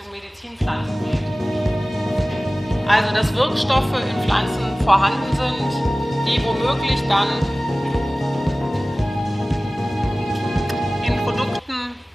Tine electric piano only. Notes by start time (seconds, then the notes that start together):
0.60 B2 F#3 G#3 A#3 D#4
1.00 B2 F#3 G#3 A#3 D#4
1.39 B2 F#3 G#3 A#3 F#4
1.65 B2 F#3 G#3 A#3 D#4
2.05 B2 F#3 G#3 A#3 D#4
2.31 B2 F#3 G#3 A#3 D#4
2.70 B2 F#3 G#3 A#3 D#4
3.11 B2 F#3 G#3 A#3 D#4
3.49 B2 F#3 G#3 A#3 D#4
3.75 B2 F#3 G#3 A#3 D#4
4.16 B2 F#3 G#3 A#3 D#4
4.42 B2 F#3 G#3 A#3 D#4
4.80 C#3 F3 G#3 B3 D#4
5.21 C#3 F3 G#3 B3 D#4
5.59 C#3 F3 G#3 B3 D#4
5.85 C#3 F3 G#3 B3 D#4
6.25 C#3 F3 G#3 B3 D#4
6.51 C#3 F3 G#3 B3 D#4
6.89 C#3 F3 G#3 B3 D#4
7.29 C#3 F3 G#3 B3 F4
7.68 C#3 F3 G#3 B3 D#4 G#5
7.94 C#3 F3 G#3 B3 C#4 F5
8.21 D#5
8.34 C#3 F3 G#3 B3 D#4
8.47 C#5
8.60 C#3 F3 G#3 B3 F4
8.73 B4
8.98 B2 F#3 G#3 A#3 D#4
9.39 B2 F#3 G#3 A#3 D#4
9.77 B2 F#3 G#3 A#3 D#4
10.02 B2 F#3 G#3 A#3 F4
10.43 B2 F#3 G#3 A#3 F4
10.69 B2 F#3 G#3 A#3 D#4
11.07 B2 F#3 G#3 A#3 D#4
11.47 B2 F#3 G#3 A#3 F4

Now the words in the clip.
um Medizinpflanzen geht. Also dass Wirkstoffe in Pflanzen vorhanden sind, die womöglich dann in Produkten